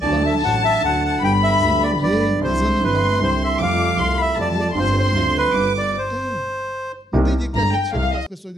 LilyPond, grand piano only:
\new Staff \with { instrumentName = "Grand piano" } { \clef bass \time 3/4 \key g \mixolydian \tempo 4 = 152 <d, d fis a fis'>4 <a,, a, d fis a fis'>4 <d, d fis a fis'>4 | <g,, g, d g b g'>4 <d, d g b g'>4 <g,, g, d g b g'>4 | <c, c d g c' e'>4 <g,, g, d g c' e'>4 <c, c d g c' e'>4 | <f, c f g a f'>4 <c, c g a f'>4 <f, c f g a f'>4 |
<g,, g, d g c' f'>4 <d, d g c' f'>4 <g,, g, d g b f'>4 | r2. | \key c \minor <c, c ees bes c' g'>8 r8 <g,, g,>8 r8 <c, c>8 r8 | }